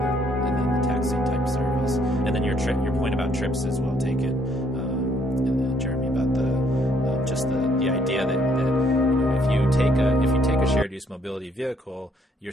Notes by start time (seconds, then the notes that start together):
Already playing: C2 C3 B3 G#4 F#5
3.36 C2 C3 C4
4.35 A#4
5.08 D#5
10.56 G3 G4